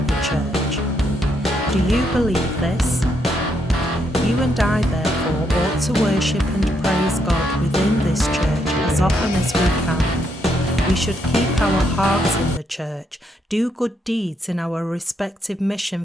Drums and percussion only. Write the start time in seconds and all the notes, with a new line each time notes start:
0.09 kick, open hi-hat
0.54 snare, open hi-hat
0.99 kick, open hi-hat
1.22 kick
1.45 snare, open hi-hat
1.68 snare
1.79 floor tom
1.90 kick, open hi-hat
2.35 snare, open hi-hat
2.79 kick, open hi-hat
3.02 kick
3.25 snare, open hi-hat
3.70 kick, open hi-hat
3.82 snare
4.15 snare, open hi-hat
4.60 kick, open hi-hat
4.83 kick
5.05 snare, open hi-hat
5.50 kick, open hi-hat
5.63 snare
5.95 snare, open hi-hat
6.40 kick, open hi-hat
6.63 kick
6.84 snare, open hi-hat
7.29 kick, open hi-hat
7.74 snare, open hi-hat
8.20 kick, open hi-hat
8.43 kick
8.54 snare
8.65 snare
8.77 high tom
8.88 mid tom
8.99 floor tom
9.10 kick, crash
9.33 open hi-hat
9.55 snare, open hi-hat
9.66 kick
9.78 open hi-hat
10.00 kick, open hi-hat
10.22 open hi-hat
10.44 snare, open hi-hat
10.67 open hi-hat
10.78 kick
10.89 kick, open hi-hat
11.12 open hi-hat
11.34 snare, open hi-hat
11.57 kick, open hi-hat
11.80 kick, open hi-hat
12.03 open hi-hat
12.25 snare, open hi-hat
12.48 open hi-hat